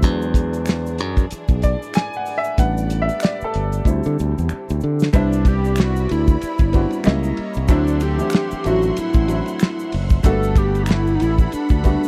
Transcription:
Already playing: upright piano C5
0.02 fingered electric bass E2, string section E3 D4 G#4, upright piano F#3 G#3 D4, kick, closed hi-hat, shaker
0.22 shaker
0.34 kick, closed hi-hat, shaker
0.53 closed hi-hat, shaker
0.66 finger snap, snare, closed hi-hat, shaker
0.86 shaker
0.98 fingered electric bass F#2, closed hi-hat
1.17 kick, closed hi-hat, shaker
1.31 muted fingered electric bass stroke, closed hi-hat, shaker
1.48 fingered electric bass B1, kick, shaker
1.62 upright piano D5, kick, closed hi-hat, shaker
1.82 shaker
1.94 upright piano G#5, finger snap, snare, closed hi-hat, shaker
2.13 upright piano F#5, shaker
2.26 open hi-hat, shaker
2.38 upright piano E5
2.44 closed hi-hat, shaker
2.58 fingered electric bass A1, upright piano G3 B3 D4 F#5, string section A3 G4 B4 D5, kick, closed hi-hat, shaker
2.78 shaker
2.90 closed hi-hat, shaker
3.02 upright piano E5
3.09 closed hi-hat, shaker
3.20 upright piano D5, finger snap, closed hi-hat, shaker
3.25 snare
3.41 upright piano A4, muted fingered electric bass stroke, shaker
3.54 fingered electric bass G1, closed hi-hat
3.72 closed hi-hat, shaker
3.85 fingered electric bass D2, string section D3 C4, upright piano G3 C4 E4, kick, shaker
4.03 fingered electric bass D3, shaker
4.19 fingered electric bass D2, shaker
4.38 fingered electric bass E2, shaker
4.49 finger snap, muted fingered electric bass stroke, shaker
4.69 fingered electric bass D2, shaker
4.81 fingered electric bass D3, shaker
5.00 snare, shaker
5.13 fingered electric bass C2, upright piano G3 B3 C4 D4 E4, analog synth lead D4, string section E4 D5 B5, kick, ride, shaker
5.33 shaker
5.45 analog synth lead G4, kick, ride, shaker
5.65 shaker
5.76 analog synth lead F#4, finger snap, snare, ride, shaker
5.96 shaker
6.09 fingered electric bass D2, analog synth lead E4, ride, shaker
6.28 kick, shaker
6.41 muted fingered electric bass stroke, ride, shaker
6.58 fingered electric bass G1, kick, shaker
6.72 upright piano G3 B3 C4 D4 F#4, kick, ride, shaker
6.91 ride, shaker
7.04 fingered electric bass C#2, upright piano G3 A#3 C#4 E4 D#5, string section E4 C#5 A#5, finger snap, snare, ride, shaker
7.23 shaker
7.37 muted fingered electric bass stroke, ride
7.54 fingered electric bass C2, shaker
7.68 fingered electric bass D2, upright piano F#3 A3 C4 D4 E4, analog synth lead D4, string section E5 F#5 C6, kick, ride, shaker
7.87 shaker
8.00 analog synth lead G4, ride, shaker
8.18 upright piano E3 A3 C4 D4 E4, shaker
8.30 finger snap, ride, shaker
8.35 snare
8.51 muted fingered electric bass stroke, shaker
8.64 fingered electric bass A1, upright piano F3 A3 C4 D4 E4, analog synth lead F#4, ride, shaker
8.71 upright piano F#3
8.82 shaker
8.96 analog synth lead E4, muted fingered electric bass stroke, ride, shaker
9.14 fingered electric bass A1, kick, shaker
9.27 upright piano F#3 A3 C4 D4 E4, ride, shaker
9.46 ride, shaker
9.60 finger snap, snare, ride, shaker
9.79 shaker
9.92 fingered electric bass F#1, open hi-hat, ride
10.10 kick, shaker
10.23 fingered electric bass G1, upright piano G3 A3 A#3 D4 F#4, string section A4 F#5 B5, analog synth lead A4, kick, hi-hat pedal, ride, shaker
10.31 upright piano B3
10.43 shaker
10.56 analog synth lead G4, kick, ride, shaker
10.75 ride, shaker
10.84 analog synth lead D#4, finger snap, shaker
10.89 analog synth lead E4, snare, ride
11.07 shaker
11.15 analog synth lead D#4
11.20 fingered electric bass A1, analog synth lead E4, ride, shaker
11.38 kick, shaker
11.52 analog synth lead D4, muted fingered electric bass stroke, ride, shaker
11.69 fingered electric bass D2, kick, shaker
11.83 upright piano G3 A3 B3 D4 F#4, kick, ride, shaker
12.04 shaker

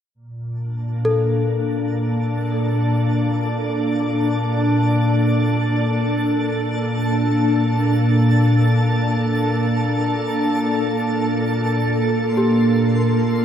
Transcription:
0.14 ambient pad A#2, synth texture A5
0.46 ambient pad D4
0.63 ambient pad A#3
1.05 celesta A4
1.85 ambient pad A4
11.95 synth drone A#3, synth texture C6
12.37 celesta G4

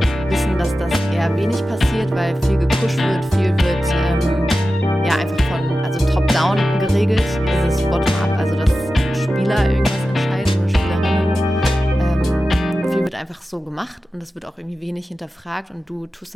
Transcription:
0.01 fingered electric bass C2, clean electric guitar C3 E3 A#3 D4, tonewheel organ E3 A#3 D4, kick, closed hi-hat
0.05 grand piano D4 E4 G4 A#4
0.32 clean electric guitar E3 A#3 D4, grand piano D4 E4 G4 A#4
0.64 grand piano D4 E4 G4 C5, closed hi-hat
0.91 fingered electric bass G2, clean electric guitar E3 A#3 D4, grand piano D4 E4 G4 A#4, snare, closed hi-hat
1.22 tonewheel organ E3 A#3 D4, grand piano D4 E4 G4 A4
1.52 grand piano D4 E4 G4 A#4, closed hi-hat
1.81 clean electric guitar C3 E3 A#3 D4, fingered electric bass C3, grand piano D4 E4 G4 A#4, kick, closed hi-hat
2.11 grand piano D4 E4 G4 A#4
2.42 fingered electric bass C2, grand piano D4 E4 G4 A#4, closed hi-hat
2.70 fingered electric bass C3, clean electric guitar E3 A#3 D4, grand piano D4 E4 G4 A#4, snare, closed hi-hat
2.98 clean electric guitar C3 E3 A#3 D4
3.02 grand piano D4 E4 G4 A4 A5
3.31 fingered electric bass G2, grand piano D4 E4 G4 A4 G5, closed hi-hat
3.59 fingered electric bass C2, clean electric guitar C3 E3 A#3 D4, grand piano D4, kick, closed hi-hat
3.63 tonewheel organ E3 A#3 D4 A#4, grand piano E4 G4 C5
3.88 clean electric guitar E3 A#3 D4, grand piano E4
3.93 grand piano D4 G4 A#4, tonewheel organ G4
4.21 grand piano D4 E4 G4 A#4, tonewheel organ D#4, closed hi-hat
4.49 fingered electric bass G2, clean electric guitar E3 A#3 D4, grand piano D4 E4 G4 A#4, snare, closed hi-hat
4.54 tonewheel organ A#4
4.81 tonewheel organ E3 A#3 D4 G4, grand piano D4 E4 G4 A#4
5.09 grand piano D4 E4 G4 A#4, tonewheel organ D#4, closed hi-hat
5.38 clean electric guitar C3 E3 A#3 D4, fingered electric bass C3, grand piano D4 E4 G4 A4, tonewheel organ A#4, kick, closed hi-hat
5.68 grand piano D4 E4 G4 A#4, tonewheel organ G4
5.99 fingered electric bass C2, grand piano D4 E4 G4 A#4, tonewheel organ D#4, closed hi-hat
6.28 fingered electric bass C3, clean electric guitar E3 A#3 D4, grand piano D4 E4 G4 C5, tonewheel organ D4 G4, snare, closed hi-hat
6.57 clean electric guitar C3 E3 A#3 D4, grand piano D4 E4 G4 A4
6.88 fingered electric bass G2, grand piano D4 E4 G4 A#4, closed hi-hat
7.16 fingered electric bass C2, clean electric guitar C3 E3 A#3 D4, tonewheel organ E3 A#3 D4, grand piano D4 E4 G4 A#4, kick, closed hi-hat
7.44 clean electric guitar A#3 D4, tonewheel organ F#4 G4
7.49 clean electric guitar E3, tonewheel organ D4, grand piano D4 E4 G4 C5
7.76 tonewheel organ D4 G4, grand piano D4 E4 G4 A#4, closed hi-hat
8.06 fingered electric bass G2, tonewheel organ E3 A#3 D4 G4, clean electric guitar E3 A#3 D4, grand piano D4 E4 G4, snare, closed hi-hat
8.10 grand piano A4
8.38 tonewheel organ A#3 D#4, grand piano D4 E4 G4 A#4
8.66 tonewheel organ A#3 D#4, grand piano D4 E4 G4 C5, kick, closed hi-hat
8.95 clean electric guitar C3 E3 A#3 D4, fingered electric bass C3, tonewheel organ A#3 D#4, grand piano D4 E4 G4 A#4, kick, closed hi-hat
9.27 tonewheel organ G3 C4, grand piano D4 E4 G4 A#4
9.56 fingered electric bass C2, tonewheel organ G3 C4, grand piano D4 E4 G4 A#4, closed hi-hat
9.85 fingered electric bass C3, clean electric guitar E3 A#3 D4, tonewheel organ G3 C4, grand piano D4 E4 G4 A#4, snare, closed hi-hat
10.14 clean electric guitar C3 E3 A#3 D4, tonewheel organ A#3, grand piano D4 E4 G4 A#4
10.45 fingered electric bass G2, grand piano D4 E4 G4 A#4, snare, closed hi-hat
10.74 clean electric guitar F3 A3 D#4 G4, tonewheel organ G3 A3 D#4, grand piano C4 D#4 G4 A4, kick, closed hi-hat
11.03 clean electric guitar A3 D#4 G4, grand piano C4 D#4 G4 A4, tonewheel organ D#4 F#4
11.07 tonewheel organ G4
11.31 grand piano C4 D#4 G4 A4
11.35 tonewheel organ D#4 G4, closed hi-hat
11.61 fingered electric bass C2, clean electric guitar A3 D#4 G4, grand piano C4 D#4 G4 A4
11.65 tonewheel organ D#4 G4, snare, closed hi-hat
11.91 grand piano C4 D#4 G4 C5
11.95 tonewheel organ G3 D#4
12.20 grand piano C4 D#4 G4 A4
12.24 tonewheel organ G3 D#4, closed hi-hat
12.51 clean electric guitar F3 A3 D#4 G4, fingered electric bass F3, tonewheel organ G3 D#4, grand piano C4 D#4 A4, kick, closed hi-hat
12.82 tonewheel organ G3 C4, grand piano C4 D#4 G4 C5

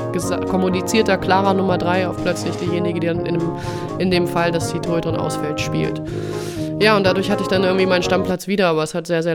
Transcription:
Already playing: tuba A#2, euphonium C#4, french horn section C#4 F4 G#4, trumpet section C#5
0.21 tuba F#2, trombone section F3, euphonium A#3, french horn section C#4 D#4 A#4, trumpet section D#5, concert bass drum
0.45 trombone section F#3, snare
0.68 tuba F#2, trombone section F3, concert bass drum
0.95 snare
1.18 tuba G#2, trombone section D#3, french horn section C4 G#4, euphonium C4, trumpet section D#5, concert bass drum
1.44 snare
1.68 tuba G#2, euphonium D#4, concert bass drum
1.93 snare
2.17 tuba G#2, euphonium D#4, concert bass drum, snare
2.40 trombone section A#3, euphonium C#4
2.65 tuba G#2, trombone section G#3, french horn section C4 G#4, euphonium D#4, trumpet section D#5, concert bass drum, snare
2.91 trombone section F#3
3.14 tuba C#2, trombone section F3, concert bass drum
3.38 french horn section C#4 G#4, trumpet section C#5, snare
3.63 tuba G#1, trombone section F3, euphonium C#4, concert bass drum
3.87 trombone section D#3, french horn section C#4 G#4, trumpet section C#5, snare
4.12 tuba C#2, trombone section F3, concert bass drum
4.36 french horn section C#4 G#4, trumpet section C#5, snare
4.60 tuba G#1, trombone section A#3, concert bass drum
4.84 trombone section G#3, french horn section C#4 G#4, trumpet section C#5, snare
5.09 tuba G#1, trombone section C4, euphonium D#4, concert bass drum
5.34 french horn section D#4 G#4, trumpet section C5, snare
5.58 tuba D#2, concert bass drum
5.83 french horn section D#4 G#4, trumpet section C5, snare
6.07 tuba G#1, euphonium F4, concert bass drum
6.31 french horn section D#4 G#4, trumpet section C5, snare
6.56 tuba D#2, euphonium D#4, concert bass drum
6.81 french horn section D#4 G#4, trumpet section C5, snare
7.04 tuba A#1, trombone section A#3, french horn section C#4 F4 G#4, euphonium C#4, trumpet section C#5, concert bass drum
7.29 trombone section C4, snare
7.53 tuba A#1, trombone section A#3, euphonium C4, french horn section C#4 F4 G#4, trumpet section C#5, concert bass drum
7.78 trombone section C#4, snare
8.02 tuba F#2, trombone section F#3, euphonium A#3, french horn section C#4 D#4 A#4, trumpet section D#5, concert bass drum
8.15 trombone section G#3
8.28 trombone section F#3, snare

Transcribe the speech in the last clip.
kommunizierter, klarer Nummer drei auf plötzlich diejenige, die dann in dem, in dem Fall, dass die Torhüterin ausfällt, spielt. Ja, und dadurch hatte ich dann irgendwie meinen Stammplatz wieder, aber es hat sehr, sehr